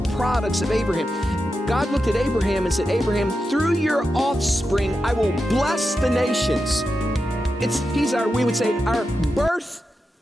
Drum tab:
HH |xxxx-xxxxxxx-xxx|xxxx-xxxxxxx-xxx|xxxx-xxxxxxx-xxx|xxxx-xxxxxxx-xxx|
SD |----o-------o---|----o-o-----o---|----oo------o---|----o-------o---|
BD |o-o-----o----o--|o-o-----------o-|o-o-----o----o--|o-o-----------o-|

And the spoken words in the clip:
products of Abraham. God looked at Abraham and said, Abraham, through your offspring, I will bless the nations. It's, he's our, we would say, our birth